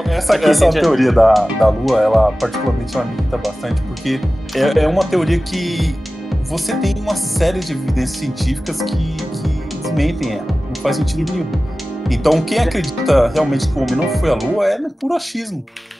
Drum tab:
HH |--x---x---x---x-|--x---x---x---x-|--x---x---x---x-|--x---x---x---x-|
T1 |---o--o---o-----|---o--o--o---o--|---o--o---o-----|---o--o--o---o--|
T2 |-------o---o----|-------o--------|-------o---o----|-------o--------|
BD |o---o---o---o---|o---o---o---o---|o---o---o---o---|o---o---o---o---|

HH |--x---x---x---x-|--x---x---x---x-|--x---x---x---x-|
T1 |---o--o---o-----|---o--o--o---o--|---o--o---o-----|
T2 |-------o---o----|-------o--------|-------o---o----|
BD |o---o---o---o---|o---o---o---o---|o---o---o---o---|